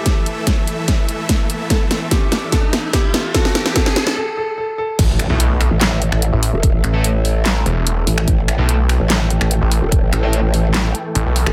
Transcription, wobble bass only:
\new Staff \with { instrumentName = "Wobble bass" } { \clef bass \time 4/4 \key c \major \tempo 4 = 146 r1 | r1 | r1 | a,,8. r4 a,,4 a,,8 r8 e,,16~ |
e,,16 a,,16 a,,2 r4 a,,8 | a,,8. r4 a,,4 a,,8 r8 e,,16~ | e,,16 a,,16 a,,2 r4 r16 g,,16 | }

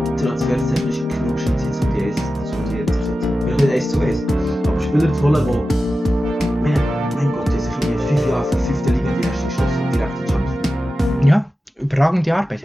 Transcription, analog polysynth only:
\new Staff \with { instrumentName = "Analog polysynth" } { \time 4/4 \key bes \major \tempo 4 = 85 <g ees' bes'>1 | <f d' bes'>2 <a fis' c''>2 | r8. <f d' a'>16 r8 <f d' a'>8 r2 | r8. <f c' bes'>16 r8 <f c' bes'>8 r2 | }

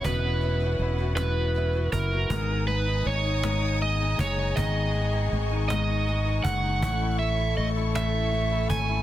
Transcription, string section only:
\new Staff \with { instrumentName = "String section" } { \time 6/8 \key gis \minor \tempo 4. = 53 << { r2. | dis'''2. | cis'''2.~ | cis'''2. | } \\ { <b e' fis''>2. | <b gis'' ais''>2.~ | <b gis'' ais''>2. | <e' a' cis''>2. | } >> }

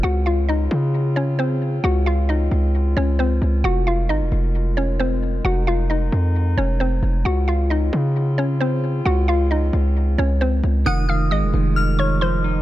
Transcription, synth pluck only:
\new Staff \with { instrumentName = "Synth pluck" } { \time 4/4 \key f \phrygian \tempo 4 = 133 <ges' ges''>8 <f' f''>8 <ees' ees''>4 r8 <des' des''>8 <c' c''>4 | <ges' ges''>8 <f' f''>8 <ees' ees''>4 r8 <des' des''>8 <c' c''>4 | <ges' ges''>8 <f' f''>8 <ees' ees''>4 r8 <des' des''>8 <c' c''>4 | <ges' ges''>8 <f' f''>8 <ees' ees''>4 r8 <des' des''>8 <c' c''>4 |
<ges' ges''>8 <f' f''>8 <ees' ees''>4 r8 <des' des''>8 <c' c''>4 | <ges' ges''>8 <f' f''>8 <ees' ees''>4 r8 <des' des''>8 <c' c''>4 | <ges'' ges'''>8 <f'' f'''>8 <ees'' ees'''>4 r8 <des'' des'''>8 <c'' c'''>4 | }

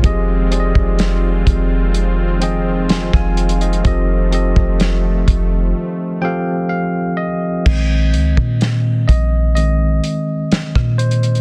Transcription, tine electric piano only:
\new Staff \with { instrumentName = "Tine electric piano" } { \time 4/4 \key f \minor \tempo 4 = 63 << { r2. <aes'' c'''>16 <f'' aes''>8 <c'' ees''>16~ | <c'' ees''>16 r2 r16 g''8 f''8 ees''8~ | ees''4. ees''8 ees''4. c''8 | } \\ { <f c' g' aes' ees''>8 <f c' g' aes' d'' ees''>2 <f c' aes' ees'' g''>4. | <f c' g' a' ees''>8 <f c' g' a' ees''>2 <f c' g' a' f''>4. | <ees c'>2 <ees aes c'>8 r4. | } >> }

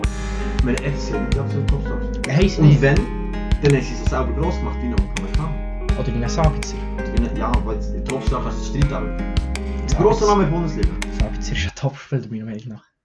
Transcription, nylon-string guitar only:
\new Staff \with { instrumentName = "Nylon-string guitar" } { \time 4/4 \key aes \major \tempo 4 = 82 aes8 c'8 <c' g' bes'>8 f'16 g'16 c'4 ges4 | f8 aes8 <aes ees' g'>8 ees'8 aes4 <aes ees' g'>4 | aes8 c'8 <c' g' bes'>8 g'8 c'4 ges4 | f8 aes8 <aes ees' g'>8 ees'8 aes4 <aes ees' g'>4 | }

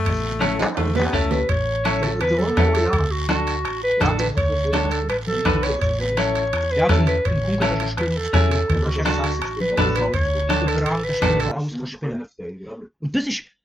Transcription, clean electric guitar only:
\new Staff \with { instrumentName = "Clean electric guitar" } { \time 4/4 \key a \major \tempo 4 = 166 r4 <cis' e' a'>8 r4. <cis' e' a'>8 r8 | r4 <cis' e' a'>8 r4. <cis' e' a'>8 r8 | r4 <d' fis' a'>8 r4. <d' fis' a'>8 r8 | r4 <d' fis' a'>8 r4. <d' fis' b'>8 r8 |
r4 <cis' e' a'>8 r4. <cis' e' a'>8 r8 | r4 <cis' e' a'>8 r4. <cis' e' gis'>8 r8 | r4 <d' fis' a'>8 r4. <d' fis' b'>8 r8 | r4 <d' fis' a'>8 r4. <d' fis' a'>8 r8 | }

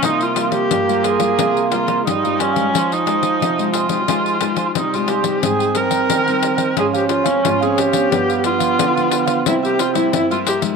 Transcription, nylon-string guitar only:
\new Staff \with { instrumentName = "Nylon-string guitar" } { \time 4/4 \key f \minor \tempo 4 = 89 << { <g bes f'>8 <g bes f'>8. <g bes f'>8 <g bes f'>16 <g bes f'>8 <g bes f'>8 r16 <g bes f'>8 <aes ees' g'>16~ | <aes ees' g'>8 <aes ees' g'>8 r16 <aes ees' g'>8 <aes ees' g'>16 <aes ees' g'>8 <aes ees' g'>8. <aes ees' g'>8 <g c' ees'>16~ | <g c' ees'>8 <g c' ees'>8. <g c' ees'>8. <f des'>8. <f c' des'>8 <f c' des'>8 <f b d'>16~ | <f b d'>8 <f b d'>8. <f b d'>8. <g bes e'>8 r16 <g bes e'>8 <g bes e'>8 <f aes ees'>16 | } \\ { c4 g,4 c4 g,4 | f4 c4 f4 c4 | aes,4 ees4 aes,4 aes,4 | g,4 d4 c4 g,4 | } >> }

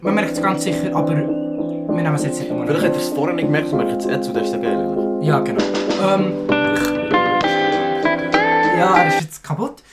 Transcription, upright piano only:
\new Staff \with { instrumentName = "Upright piano" } { \time 6/8 \key c \major \tempo 4. = 65 <e c' d'>8 <e c' d'>8 <e c' d'>8 <e c' d'>8 <e c' d'>8 <e c' d'>8 | <f c' d'>8 <f c' d'>8 <f c' d'>8 <f c' d'>8 <c' d'>8 <f c' d'>8 | <aes c' f'>8 <aes c' f'>8 <aes c' f'>8 <aes c' f'>8 <aes c' f'>8 <aes c' f'>8 | <g b d'>8 <g b d'>8 <g b d'>8 <g b d'>8 <b d'>8 <g b d'>8 |
<e c' d'>8 <e c' d'>8 <e c' d'>8 <e c' d'>8 <e c' d'>8 <e c' d'>8 | }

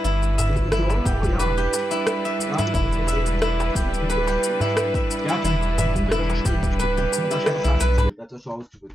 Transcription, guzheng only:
\new Staff \with { instrumentName = "Guzheng" } { \time 4/4 \key e \minor \tempo 4 = 89 e'16 r16 e''8 e'16 r16 g'16 r16 b'16 g'8 e'16 r16 e''8 e'16 | e'16 r16 e''8 e'16 r16 g'16 r16 b'16 g'8 e'16 r16 e''8 e'16 | e'16 r16 e''8 e'16 r16 g'16 r16 b'16 g'16 r16 e'16 r16 e'16 b'16 b'16 | }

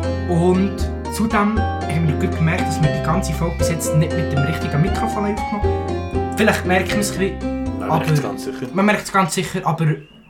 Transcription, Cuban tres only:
\new Staff \with { instrumentName = "Cuban tres" } { \time 4/4 \key f \minor \tempo 4 = 118 c'4 f'4 bes'8 des'4 f'8~ | f'8 g'4 c'4 g'8 e'4 | c'4 f'4 bes'8 des'4 f'8 | r8 g'4 c'4 g'8 e'4 |
c'4 f'4 ees'8 bes4 des'8 | }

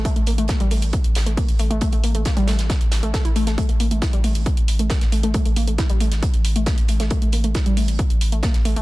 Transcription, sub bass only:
\new Staff \with { instrumentName = "Sub bass" } { \clef bass \time 4/4 \key c \mixolydian \tempo 4 = 136 r16 a,,16 a,,16 a,,16 r16 a,,16 a,,16 a,,16 r16 a,,16 a,,16 a,,16 r16 a,,16 a,,16 a,,16 | r16 a,,16 a,,16 a,,16 r16 a,,16 a,,16 a,,16 r16 a,,16 a,,16 a,,16 r16 a,,16 a,,16 a,,16 | r16 a,,16 a,,16 a,,16 r16 a,,16 a,,16 a,,16 r16 a,,16 a,,16 a,,16 r16 a,,16 a,,16 a,,16 | r16 a,,16 a,,16 a,,16 r16 a,,16 a,,16 a,,16 r16 a,,16 a,,16 a,,16 r16 a,,16 a,,16 a,,16 |
r16 a,,16 a,,16 a,,16 r16 a,,16 a,,16 a,,16 r16 a,,16 a,,16 a,,16 r16 a,,16 a,,16 a,,16 | }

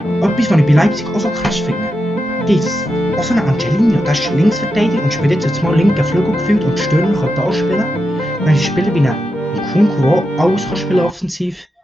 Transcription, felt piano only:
\new Staff \with { instrumentName = "Felt piano" } { \time 3/4 \key d \minor \tempo 4 = 65 f,16 c16 c'16 f'16 a'16 c''16 f''16 c''16 a'16 c'16 c16 c'16 | d,16 a,16 c'16 f'16 a'16 c''16 f''16 c''16 a'16 c'16 a,16 c'16 | d,16 a,16 c'16 f'16 a'16 c''16 f''16 c''16 a'16 c'16 a,16 c'16 | g,16 d16 bes16 d'16 bes'16 d'16 d''16 bes'16 d'16 bes16 d16 bes16 | }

